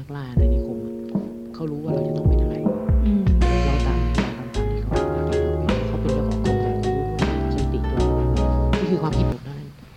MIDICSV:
0, 0, Header, 1, 5, 480
1, 0, Start_track
1, 0, Tempo, 759494
1, 236, Time_signature, 4, 2, 24, 8
1, 5892, End_track
2, 0, Start_track
2, 0, Title_t, "Nylon-string guitar"
2, 0, Program_c, 0, 24
2, 2161, Note_on_c, 0, 65, 99
2, 2613, Note_off_c, 0, 65, 0
2, 2880, Note_on_c, 0, 68, 71
2, 3015, Note_off_c, 0, 68, 0
2, 3360, Note_on_c, 0, 68, 74
2, 3495, Note_off_c, 0, 68, 0
2, 4078, Note_on_c, 0, 66, 92
2, 4293, Note_off_c, 0, 66, 0
2, 4322, Note_on_c, 0, 66, 77
2, 4535, Note_off_c, 0, 66, 0
2, 4559, Note_on_c, 0, 67, 80
2, 4927, Note_off_c, 0, 67, 0
2, 4953, Note_on_c, 0, 69, 64
2, 5284, Note_off_c, 0, 69, 0
2, 5284, Note_on_c, 0, 68, 79
2, 5496, Note_off_c, 0, 68, 0
2, 5522, Note_on_c, 0, 68, 76
2, 5735, Note_off_c, 0, 68, 0
2, 5892, End_track
3, 0, Start_track
3, 0, Title_t, "Felt piano"
3, 0, Program_c, 1, 0
3, 227, Note_on_c, 1, 58, 69
3, 235, Note_on_c, 1, 65, 66
3, 242, Note_on_c, 1, 68, 65
3, 250, Note_on_c, 1, 73, 80
3, 350, Control_c, 1, 64, 127
3, 886, Note_off_c, 1, 58, 0
3, 890, Note_off_c, 1, 65, 0
3, 894, Note_off_c, 1, 68, 0
3, 898, Note_off_c, 1, 73, 0
3, 1187, Note_on_c, 1, 51, 81
3, 1190, Note_on_c, 1, 58, 73
3, 1197, Note_on_c, 1, 65, 71
3, 1199, Note_on_c, 1, 66, 70
3, 1203, Control_c, 1, 64, 0
3, 1204, Note_on_c, 1, 68, 71
3, 1209, Note_on_c, 1, 73, 85
3, 1323, Control_c, 1, 64, 127
3, 1396, Note_off_c, 1, 51, 0
3, 1398, Note_off_c, 1, 58, 0
3, 1402, Note_off_c, 1, 65, 0
3, 1403, Note_off_c, 1, 66, 0
3, 1405, Note_off_c, 1, 68, 0
3, 1408, Note_off_c, 1, 73, 0
3, 1425, Note_on_c, 1, 51, 78
3, 1431, Note_on_c, 1, 58, 73
3, 1437, Note_on_c, 1, 65, 69
3, 1440, Note_on_c, 1, 66, 67
3, 1445, Note_on_c, 1, 68, 68
3, 1449, Note_on_c, 1, 75, 82
3, 1666, Note_on_c, 1, 57, 83
3, 1671, Note_off_c, 1, 51, 0
3, 1673, Note_on_c, 1, 67, 68
3, 1674, Note_off_c, 1, 58, 0
3, 1677, Note_off_c, 1, 65, 0
3, 1678, Note_off_c, 1, 66, 0
3, 1681, Note_off_c, 1, 68, 0
3, 1683, Note_off_c, 1, 75, 0
3, 1683, Note_on_c, 1, 71, 74
3, 1685, Control_c, 1, 64, 0
3, 1690, Note_on_c, 1, 72, 83
3, 1787, Control_c, 1, 64, 127
3, 2081, Note_off_c, 1, 57, 0
3, 2085, Note_off_c, 1, 67, 0
3, 2090, Note_off_c, 1, 71, 0
3, 2093, Note_off_c, 1, 72, 0
3, 2148, Note_on_c, 1, 58, 68
3, 2156, Note_on_c, 1, 65, 63
3, 2163, Control_c, 1, 64, 0
3, 2163, Note_on_c, 1, 68, 56
3, 2170, Note_on_c, 1, 71, 57
3, 2213, Note_on_c, 1, 73, 74
3, 2215, Note_off_c, 1, 71, 0
3, 2263, Control_c, 1, 64, 127
3, 2807, Note_off_c, 1, 58, 0
3, 2811, Note_off_c, 1, 65, 0
3, 2814, Note_off_c, 1, 68, 0
3, 2839, Note_off_c, 1, 73, 0
3, 3103, Note_on_c, 1, 51, 82
3, 3110, Note_on_c, 1, 61, 81
3, 3117, Note_on_c, 1, 65, 80
3, 3123, Note_on_c, 1, 66, 76
3, 3124, Control_c, 1, 64, 0
3, 3129, Note_on_c, 1, 68, 101
3, 3227, Control_c, 1, 64, 127
3, 3315, Note_off_c, 1, 51, 0
3, 3318, Note_off_c, 1, 61, 0
3, 3321, Note_off_c, 1, 65, 0
3, 3325, Note_off_c, 1, 66, 0
3, 3327, Note_off_c, 1, 68, 0
3, 3346, Note_on_c, 1, 51, 65
3, 3351, Note_on_c, 1, 61, 62
3, 3356, Note_on_c, 1, 65, 65
3, 3364, Note_on_c, 1, 66, 65
3, 3369, Note_on_c, 1, 68, 76
3, 3583, Note_on_c, 1, 57, 81
3, 3591, Note_off_c, 1, 51, 0
3, 3592, Note_on_c, 1, 67, 81
3, 3594, Note_off_c, 1, 61, 0
3, 3596, Note_off_c, 1, 65, 0
3, 3599, Note_on_c, 1, 71, 79
3, 3600, Note_off_c, 1, 66, 0
3, 3602, Note_off_c, 1, 68, 0
3, 3603, Control_c, 1, 64, 0
3, 3607, Note_on_c, 1, 72, 94
3, 3706, Control_c, 1, 64, 127
3, 3795, Note_off_c, 1, 57, 0
3, 3799, Note_off_c, 1, 67, 0
3, 3803, Note_off_c, 1, 71, 0
3, 3807, Note_off_c, 1, 72, 0
3, 3825, Note_on_c, 1, 57, 80
3, 3833, Note_on_c, 1, 67, 66
3, 3841, Note_on_c, 1, 71, 70
3, 3848, Note_on_c, 1, 72, 91
3, 4010, Note_off_c, 1, 57, 0
3, 4014, Note_off_c, 1, 67, 0
3, 4018, Note_off_c, 1, 71, 0
3, 4022, Note_off_c, 1, 72, 0
3, 4068, Note_on_c, 1, 56, 71
3, 4075, Note_on_c, 1, 66, 59
3, 4084, Control_c, 1, 64, 0
3, 4084, Note_on_c, 1, 70, 58
3, 4089, Note_on_c, 1, 71, 79
3, 4176, Control_c, 1, 64, 127
3, 4545, Note_on_c, 1, 48, 68
3, 4552, Note_off_c, 1, 56, 0
3, 4553, Note_on_c, 1, 57, 66
3, 4556, Note_off_c, 1, 66, 0
3, 4560, Note_off_c, 1, 70, 0
3, 4561, Note_on_c, 1, 62, 62
3, 4563, Note_off_c, 1, 71, 0
3, 4565, Control_c, 1, 64, 0
3, 4569, Note_on_c, 1, 63, 65
3, 4609, Note_on_c, 1, 64, 78
3, 4615, Note_off_c, 1, 63, 0
3, 4674, Control_c, 1, 64, 127
3, 4961, Note_off_c, 1, 48, 0
3, 4965, Note_off_c, 1, 57, 0
3, 4968, Note_off_c, 1, 62, 0
3, 4992, Note_off_c, 1, 64, 0
3, 5028, Note_on_c, 1, 47, 75
3, 5036, Note_on_c, 1, 54, 71
3, 5043, Note_on_c, 1, 61, 67
3, 5045, Control_c, 1, 64, 0
3, 5052, Note_on_c, 1, 63, 82
3, 5152, Control_c, 1, 64, 127
3, 5237, Note_off_c, 1, 47, 0
3, 5241, Note_off_c, 1, 54, 0
3, 5244, Note_off_c, 1, 61, 0
3, 5249, Note_off_c, 1, 63, 0
3, 5267, Note_on_c, 1, 47, 69
3, 5276, Note_on_c, 1, 56, 65
3, 5282, Note_on_c, 1, 61, 67
3, 5291, Note_on_c, 1, 63, 79
3, 5607, Note_off_c, 1, 47, 0
3, 5612, Note_off_c, 1, 56, 0
3, 5614, Note_off_c, 1, 61, 0
3, 5619, Note_off_c, 1, 63, 0
3, 5748, Note_on_c, 1, 47, 67
3, 5756, Note_on_c, 1, 56, 59
3, 5764, Note_on_c, 1, 61, 58
3, 5772, Note_on_c, 1, 63, 71
3, 5892, Note_off_c, 1, 47, 0
3, 5892, Note_off_c, 1, 56, 0
3, 5892, Note_off_c, 1, 61, 0
3, 5892, Note_off_c, 1, 63, 0
3, 5892, End_track
4, 0, Start_track
4, 0, Title_t, "Upright bass"
4, 0, Program_c, 2, 32
4, 2154, Note_on_c, 2, 34, 97
4, 2610, Note_off_c, 2, 34, 0
4, 2876, Note_on_c, 2, 32, 85
4, 3116, Note_on_c, 2, 39, 97
4, 3126, Note_off_c, 2, 32, 0
4, 3571, Note_off_c, 2, 39, 0
4, 3596, Note_on_c, 2, 33, 96
4, 4051, Note_off_c, 2, 33, 0
4, 4076, Note_on_c, 2, 32, 97
4, 4531, Note_off_c, 2, 32, 0
4, 4557, Note_on_c, 2, 36, 100
4, 4776, Note_off_c, 2, 36, 0
4, 4797, Note_on_c, 2, 36, 93
4, 5016, Note_off_c, 2, 36, 0
4, 5037, Note_on_c, 2, 35, 96
4, 5491, Note_off_c, 2, 35, 0
4, 5759, Note_on_c, 2, 35, 88
4, 5892, Note_off_c, 2, 35, 0
4, 5892, End_track
5, 0, Start_track
5, 0, Title_t, "Drums"
5, 234, Note_on_c, 9, 36, 103
5, 238, Note_on_c, 9, 42, 83
5, 297, Note_off_c, 9, 36, 0
5, 301, Note_off_c, 9, 42, 0
5, 479, Note_on_c, 9, 42, 57
5, 543, Note_off_c, 9, 42, 0
5, 704, Note_on_c, 9, 42, 75
5, 725, Note_on_c, 9, 38, 91
5, 767, Note_off_c, 9, 42, 0
5, 789, Note_off_c, 9, 38, 0
5, 951, Note_on_c, 9, 42, 65
5, 1014, Note_off_c, 9, 42, 0
5, 1215, Note_on_c, 9, 42, 68
5, 1278, Note_off_c, 9, 42, 0
5, 1425, Note_on_c, 9, 36, 78
5, 1450, Note_on_c, 9, 42, 58
5, 1489, Note_off_c, 9, 36, 0
5, 1513, Note_off_c, 9, 42, 0
5, 1681, Note_on_c, 9, 38, 104
5, 1689, Note_on_c, 9, 42, 65
5, 1744, Note_off_c, 9, 38, 0
5, 1752, Note_off_c, 9, 42, 0
5, 1824, Note_on_c, 9, 36, 86
5, 1888, Note_off_c, 9, 36, 0
5, 1932, Note_on_c, 9, 42, 57
5, 1995, Note_off_c, 9, 42, 0
5, 2064, Note_on_c, 9, 36, 80
5, 2070, Note_on_c, 9, 42, 30
5, 2128, Note_off_c, 9, 36, 0
5, 2134, Note_off_c, 9, 42, 0
5, 2159, Note_on_c, 9, 49, 84
5, 2162, Note_on_c, 9, 42, 86
5, 2222, Note_off_c, 9, 49, 0
5, 2225, Note_off_c, 9, 42, 0
5, 2400, Note_on_c, 9, 42, 56
5, 2463, Note_off_c, 9, 42, 0
5, 2621, Note_on_c, 9, 42, 79
5, 2643, Note_on_c, 9, 38, 101
5, 2684, Note_off_c, 9, 42, 0
5, 2706, Note_off_c, 9, 38, 0
5, 2871, Note_on_c, 9, 42, 68
5, 2934, Note_off_c, 9, 42, 0
5, 3135, Note_on_c, 9, 42, 71
5, 3199, Note_off_c, 9, 42, 0
5, 3366, Note_on_c, 9, 42, 63
5, 3429, Note_off_c, 9, 42, 0
5, 3595, Note_on_c, 9, 38, 106
5, 3603, Note_on_c, 9, 42, 67
5, 3658, Note_off_c, 9, 38, 0
5, 3667, Note_off_c, 9, 42, 0
5, 3848, Note_on_c, 9, 42, 56
5, 3911, Note_off_c, 9, 42, 0
5, 3990, Note_on_c, 9, 42, 32
5, 4053, Note_off_c, 9, 42, 0
5, 4079, Note_on_c, 9, 42, 82
5, 4143, Note_off_c, 9, 42, 0
5, 4318, Note_on_c, 9, 42, 52
5, 4381, Note_off_c, 9, 42, 0
5, 4542, Note_on_c, 9, 42, 84
5, 4563, Note_on_c, 9, 38, 102
5, 4605, Note_off_c, 9, 42, 0
5, 4627, Note_off_c, 9, 38, 0
5, 4792, Note_on_c, 9, 42, 68
5, 4855, Note_off_c, 9, 42, 0
5, 5055, Note_on_c, 9, 42, 72
5, 5118, Note_off_c, 9, 42, 0
5, 5287, Note_on_c, 9, 42, 59
5, 5350, Note_off_c, 9, 42, 0
5, 5518, Note_on_c, 9, 38, 111
5, 5526, Note_on_c, 9, 42, 70
5, 5581, Note_off_c, 9, 38, 0
5, 5590, Note_off_c, 9, 42, 0
5, 5768, Note_on_c, 9, 42, 63
5, 5832, Note_off_c, 9, 42, 0
5, 5892, End_track
0, 0, End_of_file